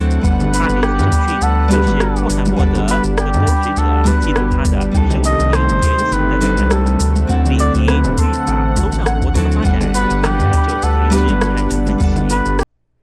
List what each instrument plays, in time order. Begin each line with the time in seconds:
Already playing: analog synth bass D2, analog synth pad D3 A3 C4 F#5, nylon-string guitar F#3 C4 D4 E4 A4
0.11 shaker
0.21 analog synth bass G1, nylon-string guitar G3 B3 D4 F#5, analog synth pad G3 D4 B4, synth pluck F#5, kick, shaker
0.27 nylon-string guitar A4
0.40 low conga, shaker
0.54 synth pluck F#4, muted trumpet B4, open hi-hat, shaker
0.69 analog synth bass G1, shaker
0.83 muted trumpet G4, cross-stick, shaker
0.98 analog synth bass G2, low conga, shaker
1.12 synth pluck B5, kick, open hi-hat, shaker
1.28 shaker
1.41 analog synth bass D2, muted trumpet A4, synth pluck F#5, shaker
1.68 nylon-string guitar G3 B3 D4 F#4, synth pluck G4, open hi-hat, shaker
1.73 muted trumpet B4, nylon-string guitar B4
1.86 analog synth bass G1, high conga, shaker
2.00 synth pluck F#4, cross-stick, shaker
2.16 shaker
2.29 analog synth bass G1, open hi-hat, shaker
2.46 high conga, shaker
2.56 analog synth bass G1, nylon-string guitar G3 B3 D4 F#5, synth pluck F#5, kick, shaker
2.61 nylon-string guitar A4
2.75 low conga, shaker
2.88 synth pluck F#4, muted trumpet B4, open hi-hat, shaker
3.04 analog synth bass G1, shaker
3.18 muted trumpet G4, cross-stick, shaker
3.33 analog synth bass G2, low conga, shaker
3.47 synth pluck B5, kick, open hi-hat, shaker
3.63 shaker
3.77 analog synth bass D2, muted trumpet A4, synth pluck F#5, shaker
4.04 nylon-string guitar G3 B3 D4 F#4, synth pluck G4, muted trumpet B4, kick, open hi-hat, high conga, shaker
4.09 nylon-string guitar B4
4.22 analog synth bass G1, shaker
4.36 synth pluck F#4, cross-stick, shaker
4.51 kick, shaker
4.65 analog synth bass G1, kick, open hi-hat, shaker
4.81 shaker
4.92 analog synth bass C2, analog synth pad C3 D#3 A3, nylon-string guitar G3 C4 D4 D#4, synth pluck G5, kick, shaker
4.97 nylon-string guitar A4
5.10 low conga, shaker
5.24 synth pluck G4, muted trumpet D#5, open hi-hat, shaker
5.40 analog synth bass C2, shaker
5.53 muted trumpet C5, cross-stick, shaker
5.69 analog synth bass G1, low conga, shaker
5.82 synth pluck C6, kick, open hi-hat, shaker
5.98 shaker
6.12 analog synth bass G1, muted trumpet B4, synth pluck G5, shaker
6.40 nylon-string guitar G3 C4 D4 D#4 C5, synth pluck A4, open hi-hat, shaker
6.57 analog synth bass C2, high conga, shaker
6.71 synth pluck G4, muted trumpet A4, cross-stick, shaker
6.86 shaker
7.00 analog synth bass D2, analog synth pad D3 C4 F#5, open hi-hat, shaker
7.16 high conga, shaker
7.27 analog synth bass D2, nylon-string guitar F#3 C4 D4, synth pluck F#5, kick, shaker
7.31 nylon-string guitar E4 A4
7.45 low conga, shaker
7.59 synth pluck F#4, muted trumpet D5, open hi-hat, shaker
7.75 analog synth bass D2, shaker
7.88 muted trumpet B4, cross-stick, shaker
8.04 analog synth bass D1, low conga, shaker
8.18 muted trumpet A4, synth pluck C6, kick, open hi-hat, shaker
8.33 shaker
8.47 analog synth bass A1, synth pluck F#5, shaker
8.76 synth pluck F#4, kick, open hi-hat, high conga, shaker
8.92 analog synth bass A1, shaker
9.06 synth pluck F#5, cross-stick, shaker
9.22 kick, shaker
9.34 analog synth bass D2, nylon-string guitar F#3 C4 D4 E4 A4, kick, open hi-hat, shaker
9.52 shaker
9.62 analog synth bass G1, nylon-string guitar G3 B3 D4 F#5, analog synth pad G3 D4 B4, synth pluck F#5, kick, shaker
9.68 nylon-string guitar A4
9.81 low conga, shaker
9.94 synth pluck F#4, muted trumpet B4, open hi-hat, shaker
10.10 analog synth bass G1, shaker
10.24 muted trumpet G4, cross-stick, shaker
10.40 analog synth bass G2, low conga, shaker
10.53 synth pluck B5, kick, open hi-hat, shaker
10.69 shaker
10.82 analog synth bass D2, muted trumpet A4, synth pluck F#5, shaker
11.10 nylon-string guitar G3 B3 D4 F#4, synth pluck G4, muted trumpet B4, open hi-hat, shaker
11.15 nylon-string guitar B4
11.28 analog synth bass G1, high conga, shaker
11.41 synth pluck F#4, cross-stick, shaker
11.57 shaker
11.71 analog synth bass G1, open hi-hat, shaker
11.87 high conga, shaker
11.98 analog synth bass G1, nylon-string guitar G3 B3 D4, synth pluck F#5, kick, shaker
12.02 nylon-string guitar A4 F#5
12.16 low conga, shaker
12.30 synth pluck F#4, muted trumpet B4, open hi-hat, shaker
12.45 analog synth bass G1, shaker
12.59 muted trumpet G4, cross-stick, shaker